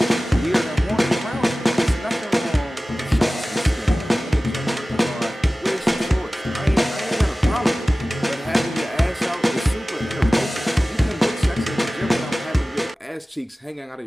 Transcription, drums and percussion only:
0.01 snare loud
0.01 ride medium
0.10 snare loud
0.10 ride medium
0.32 kick medium
0.32 ride medium
0.32 low conga medium
0.45 ride soft
0.54 snare loud
0.54 ride medium
0.77 kick medium
0.77 ride medium
0.89 ride soft
0.89 high conga medium
0.99 snare loud
0.99 ride medium
1.11 snare loud
1.11 ride medium
1.21 ride medium
1.33 high conga medium
1.43 snare loud
1.43 ride medium
1.66 snare loud
1.66 ride medium
1.78 snare loud
1.78 ride medium
1.88 kick loud
1.88 ride medium
2.11 snare soft
2.11 ride medium
2.23 ride soft
2.32 snare loud
2.32 ride medium
2.45 snare soft
2.54 kick medium
2.54 ride medium
2.77 ride medium
2.89 high conga medium
2.99 ride medium
3.11 kick loud
3.11 high conga medium
3.21 snare loud
3.21 open hi-hat medium
3.43 ride medium
3.56 snare soft
3.65 kick loud
3.65 ride medium
3.88 kick medium
3.88 ride medium
3.88 low conga medium
4.00 ride soft
4.10 snare loud
4.10 ride medium
4.32 kick medium
4.32 ride medium
4.45 ride soft
4.45 high conga medium
4.54 ride medium
4.67 snare soft
4.77 ride medium
4.90 high conga medium
4.99 snare loud
4.99 ride medium
5.21 snare soft
5.21 ride medium
5.44 kick loud
5.44 ride medium
5.65 snare soft
5.65 ride medium
5.78 ride soft
5.87 snare loud
5.87 ride medium
6.00 snare soft
6.11 kick medium
6.11 ride medium
6.33 ride medium
6.45 high conga medium
6.55 ride medium
6.67 kick medium
6.67 high conga medium
6.77 snare loud
6.77 open hi-hat medium
6.99 ride medium
7.11 snare soft
7.20 kick loud
7.20 ride medium
7.43 kick medium
7.43 ride medium
7.43 low conga medium
7.56 ride soft
7.66 snare loud
7.66 ride medium
7.87 kick loud
7.87 ride medium
8.00 ride soft
8.00 high conga medium
8.11 ride medium
8.23 snare soft
8.32 ride medium
8.45 high conga medium
8.55 snare loud
8.55 ride medium
8.76 snare soft
8.76 ride medium
8.99 kick loud
8.99 ride medium
9.21 snare soft
9.21 ride medium
9.33 ride soft
9.44 snare loud
9.44 ride medium
9.56 snare soft
9.65 kick medium
9.65 ride medium
9.88 ride medium
10.00 high conga medium
10.11 ride medium
10.22 kick loud
10.22 high conga medium
10.33 snare loud
10.33 open hi-hat medium
10.56 ride medium
10.66 snare soft
10.77 kick loud
10.77 ride medium
10.99 kick medium
10.99 ride medium
10.99 low conga medium
11.11 ride soft
11.21 snare loud
11.21 ride medium
11.43 kick loud
11.43 ride medium
11.56 ride soft
11.56 high conga medium
11.66 ride medium
11.78 snare soft
11.87 ride medium
12.01 high conga medium
12.10 snare loud
12.10 ride medium
12.32 snare soft
12.32 ride medium
12.55 kick loud
12.55 ride medium
12.77 snare soft
12.77 ride medium
12.89 ride soft

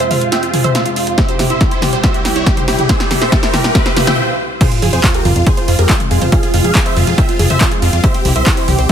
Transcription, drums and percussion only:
0.00 closed hi-hat medium
0.11 open hi-hat medium
0.11 mid tom medium
0.21 closed hi-hat medium
0.32 snare medium
0.32 closed hi-hat medium
0.43 closed hi-hat medium
0.54 open hi-hat loud
0.54 mid tom medium
0.64 closed hi-hat medium
0.64 mid tom medium
0.75 snare medium
0.75 closed hi-hat medium
0.86 closed hi-hat medium
0.96 open hi-hat medium
1.07 closed hi-hat medium
1.18 kick loud
1.18 snare medium
1.18 closed hi-hat medium
1.28 closed hi-hat medium
1.39 snare medium
1.39 open hi-hat loud
1.39 mid tom medium
1.50 closed hi-hat soft
1.61 kick loud
1.61 snare medium
1.61 closed hi-hat medium
1.71 closed hi-hat medium
1.82 snare medium
1.82 open hi-hat medium
1.82 mid tom medium
1.93 closed hi-hat soft
2.04 kick loud
2.04 snare medium
2.04 closed hi-hat medium
2.14 closed hi-hat soft
2.25 snare medium
2.25 open hi-hat loud
2.36 closed hi-hat medium
2.46 kick loud
2.46 snare medium
2.46 closed hi-hat medium
2.57 closed hi-hat medium
2.57 mid tom medium
2.68 snare medium
2.68 open hi-hat medium
2.79 closed hi-hat soft
2.79 mid tom medium
2.89 kick loud
2.89 snare medium
2.89 closed hi-hat medium
3.00 snare medium
3.00 closed hi-hat soft
3.11 snare medium
3.11 open hi-hat loud
3.11 mid tom medium
3.22 snare medium
3.22 closed hi-hat medium
3.32 kick loud
3.32 snare loud
3.32 closed hi-hat medium
3.43 snare medium
3.43 closed hi-hat medium
3.54 snare medium
3.54 open hi-hat medium
3.54 mid tom medium
3.64 snare medium
3.64 closed hi-hat soft
3.75 kick loud
3.75 snare loud
3.75 closed hi-hat medium
3.86 snare medium
3.86 closed hi-hat soft
3.96 snare loud
3.96 open hi-hat loud
3.96 mid tom medium
4.07 snare loud
4.07 closed hi-hat medium
4.07 mid tom medium
4.61 kick loud
4.61 closed hi-hat loud
4.61 crash loud
4.72 closed hi-hat medium
4.82 open hi-hat loud
4.82 mid tom medium
4.93 closed hi-hat medium
5.04 kick loud
5.04 clap loud
5.04 closed hi-hat loud
5.14 closed hi-hat medium
5.25 open hi-hat medium
5.25 mid tom medium
5.36 closed hi-hat medium
5.47 kick loud
5.47 closed hi-hat loud
5.57 closed hi-hat medium
5.68 open hi-hat loud
5.79 closed hi-hat medium
5.89 kick loud
5.89 clap loud
5.89 closed hi-hat loud
6.00 closed hi-hat medium
6.00 mid tom medium
6.11 open hi-hat medium
6.22 closed hi-hat medium
6.22 mid tom medium
6.32 kick loud
6.32 closed hi-hat loud
6.43 closed hi-hat medium
6.54 open hi-hat loud
6.54 mid tom medium
6.64 closed hi-hat medium
6.75 kick loud
6.75 clap loud
6.75 closed hi-hat medium
6.86 closed hi-hat medium
6.97 open hi-hat medium
6.97 mid tom medium
7.07 closed hi-hat medium
7.18 kick loud
7.18 closed hi-hat loud
7.29 closed hi-hat medium
7.39 open hi-hat loud
7.39 mid tom medium
7.50 closed hi-hat medium
7.50 mid tom medium
7.61 kick loud
7.61 clap loud
7.61 closed hi-hat loud
7.72 closed hi-hat medium
7.82 open hi-hat loud
7.93 closed hi-hat medium
8.04 kick loud
8.04 closed hi-hat loud
8.14 closed hi-hat medium
8.25 open hi-hat loud
8.25 mid tom medium
8.36 closed hi-hat medium
8.46 kick loud
8.46 clap loud
8.46 closed hi-hat medium
8.57 closed hi-hat medium
8.68 open hi-hat medium
8.68 mid tom medium
8.79 closed hi-hat medium

